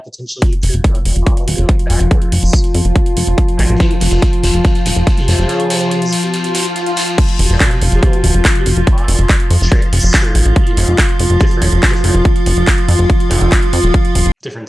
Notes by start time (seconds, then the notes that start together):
0.42 F3 F4, kick, closed hi-hat
0.53 closed hi-hat
0.63 F1, open hi-hat
0.74 F1, closed hi-hat
0.84 kick, closed hi-hat
0.95 closed hi-hat
1.05 F1, open hi-hat
1.16 F1, closed hi-hat
1.27 kick, closed hi-hat
1.37 closed hi-hat
1.48 D#1, open hi-hat
1.58 F1, closed hi-hat
1.69 kick, closed hi-hat
1.79 closed hi-hat
1.90 F1, open hi-hat
2.00 F1, closed hi-hat
2.11 kick, closed hi-hat
2.22 closed hi-hat
2.32 F1, open hi-hat
2.43 F1, closed hi-hat
2.53 kick, closed hi-hat
2.64 closed hi-hat
2.74 F2, open hi-hat
2.85 F1, closed hi-hat
2.96 kick, closed hi-hat
3.06 closed hi-hat
3.17 F1, open hi-hat
3.27 F1, closed hi-hat
3.38 kick, closed hi-hat
3.48 closed hi-hat
3.59 A1, open hi-hat
3.70 A1, closed hi-hat
3.80 kick, closed hi-hat, shekere
3.91 closed hi-hat
4.01 F1, open hi-hat, shekere
4.11 F1, closed hi-hat, shekere
4.22 kick, closed hi-hat, shekere
4.33 closed hi-hat
4.43 F1, open hi-hat, shekere
4.54 F1, closed hi-hat, shekere
4.64 kick, closed hi-hat, shekere
4.74 closed hi-hat, shekere
4.86 D#1, open hi-hat, shekere
4.96 F1, closed hi-hat, shekere
5.07 kick, closed hi-hat, shekere
5.17 closed hi-hat, shekere
5.28 F1, open hi-hat, shekere
5.39 F1, closed hi-hat, shekere
5.49 closed hi-hat, shekere
5.60 closed hi-hat
5.70 open hi-hat, shekere
5.80 closed hi-hat, shekere
5.91 closed hi-hat, shekere
6.02 closed hi-hat, shekere
6.13 open hi-hat, shekere
6.22 closed hi-hat, shekere
6.34 closed hi-hat, swell, shekere
6.44 closed hi-hat, shekere
6.55 open hi-hat, shekere
6.65 closed hi-hat, shekere
6.76 closed hi-hat, shekere
6.86 closed hi-hat, shekere
6.97 open hi-hat, shekere
7.08 closed hi-hat, shekere
7.18 F3 F4, kick, closed hi-hat, crash
7.29 closed hi-hat
7.39 F1, open hi-hat
7.50 F1, closed hi-hat
7.60 kick, clap, closed hi-hat
7.71 closed hi-hat
7.82 F1, open hi-hat
7.92 F1, closed hi-hat
8.03 kick, closed hi-hat
8.13 closed hi-hat
8.24 D#1, open hi-hat
8.34 F1, closed hi-hat
8.45 kick, clap, closed hi-hat
8.55 closed hi-hat
8.66 F1, open hi-hat
8.77 F1, closed hi-hat
8.87 kick, closed hi-hat
8.98 closed hi-hat
9.08 F1, open hi-hat
9.19 F1, closed hi-hat
9.29 kick, clap, closed hi-hat
9.40 closed hi-hat
9.50 F2, open hi-hat
9.61 F1, closed hi-hat
9.72 kick, closed hi-hat
9.82 closed hi-hat
9.93 F1, open hi-hat
10.03 F1, closed hi-hat
10.14 kick, clap, closed hi-hat
10.24 closed hi-hat
10.35 A1, open hi-hat
10.46 A1, closed hi-hat
10.56 kick, closed hi-hat
10.67 closed hi-hat
10.77 F1, open hi-hat
10.88 F1, closed hi-hat
10.98 kick, clap, closed hi-hat
11.09 closed hi-hat
11.19 F1, open hi-hat
11.30 F1, closed hi-hat
11.41 kick, closed hi-hat
11.51 closed hi-hat
11.62 D#1, open hi-hat
11.72 F1, closed hi-hat
11.83 kick, clap, closed hi-hat
11.93 closed hi-hat
12.04 F1, open hi-hat
12.15 F1, closed hi-hat
12.25 kick, closed hi-hat
12.36 closed hi-hat
12.46 F1, open hi-hat
12.57 F1, closed hi-hat
12.67 kick, clap, closed hi-hat
12.78 closed hi-hat
12.88 F2, open hi-hat
12.99 F1, closed hi-hat
13.10 kick, closed hi-hat
13.20 closed hi-hat
13.31 F1, open hi-hat
13.41 F1, closed hi-hat
13.52 kick, clap, closed hi-hat
13.62 closed hi-hat
13.73 F2, open hi-hat
13.84 D#1, closed hi-hat
13.94 kick, closed hi-hat
14.05 closed hi-hat
14.15 D#1, open hi-hat
14.26 D#1, closed hi-hat